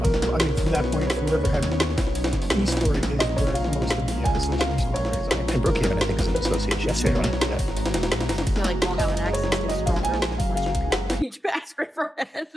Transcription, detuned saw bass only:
\new Staff \with { instrumentName = "Detuned saw bass" } { \clef bass \time 4/4 \key fis \major \tempo 4 = 171 b,,4. b,,2~ b,,16 dis,16~ | dis,4. b,,4 fis,,8 b,,8. ais,,16~ | ais,,4. ais,,2~ ais,,16 cis,16~ | cis,4. ais,,4 eis,,8 ais,,8. gis,,16~ |
gis,,4. gis,,2~ gis,,16 b,,16~ | b,,4. gis,,4 dis,,8 b,,8 fis,,8~ | fis,,4. fis,,2~ fis,,16 ais,,16~ | ais,,4. fis,,4 cis,8 fis,,8. b,,16 | }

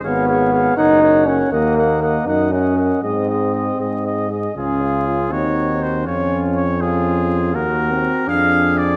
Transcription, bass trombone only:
\new Staff \with { instrumentName = "Bass trombone" } { \clef bass \time 6/8 \key des \major \tempo 4. = 81 aes,,4. ges,,4. | ees,4. ges,4. | aes,4. aes,4. | des,4. ees,4. |
f,2. | ees,4. f,4. | }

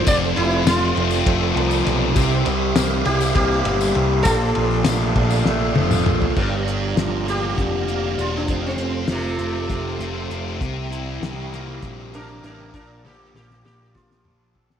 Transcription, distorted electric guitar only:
\new Staff \with { instrumentName = "Distorted electric guitar" } { \time 7/8 \key g \dorian \tempo 4 = 99 f,8 f8 a8 c'8 a8 f8 c8 | c8 g8 bes8 e'8 bes8 g8 c8 | bes,8 f8 a8 d'8 a8 f8 bes,8 | g,8 d'8 f8 bes8 d8 bes8 d'8 |
f,8 c'8 f8 a8 c8 a8 c'8 | c8 e'8 g8 bes8 c8 bes8 e'8 | bes,8 a'8 bes8 d'8 f8 d'8 a'8 | }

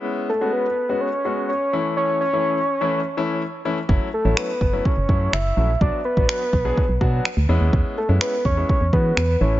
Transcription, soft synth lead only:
\new Staff \with { instrumentName = "Soft synth lead" } { \time 4/4 \key e \mixolydian \tempo 4 = 125 r8 a'8 b'4 cis''4 cis''4 | cis''8 cis''2. r8 | r8 a'8 b'4 cis''4 e''4 | d''8 b'2. r8 |
r8 a'8 b'8 cis''8 cis''8 b'8 b'8 cis''8 | }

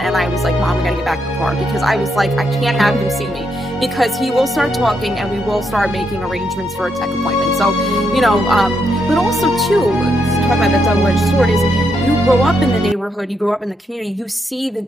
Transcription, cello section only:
\new Staff \with { instrumentName = "Cello section" } { \clef bass \time 3/4 \key fis \major \tempo 4 = 57 b,4 cis4 cis4 | fis,4 b,8 ais,8 gis,8 fis,8 | fis,2. | eis,2 fis,4 | }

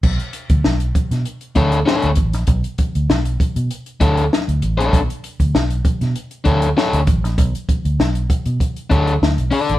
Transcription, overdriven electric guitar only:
\new Staff \with { instrumentName = "Overdriven electric guitar" } { \time 4/4 \key b \minor \tempo 4 = 98 r2 r8 <d' a' cis''>16 r16 <d' a' cis''>16 r8. | r2 r8 <d' a' cis''>16 r4 <d' a' cis''>16 | r2 r8 <d' a' cis''>16 r16 <d' a' cis''>16 r8. | r2 r8 <d' a' cis''>16 r8. <d' a' d''>16 r16 | }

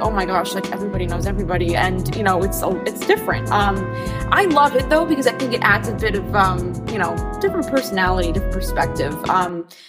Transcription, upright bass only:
\new Staff \with { instrumentName = "Upright bass" } { \clef bass \time 4/4 \key e \major \tempo 4 = 101 r4. e,,8. r16 e,,4 a,,8~ | a,,16 r4 r16 a,,4 r16 a,,16 a,,16 r8. | r4. a,,4 fis,,16 c,16 a,,4 | e,,8. r8. e,,4 r16 e,,16 e,,16 r8. | }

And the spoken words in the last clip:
oh my gosh, like everybody knows everybody, and you know, it's it's different. Um, I love it though because I think it adds a bit of um, you know, different personality, different perspective. Um,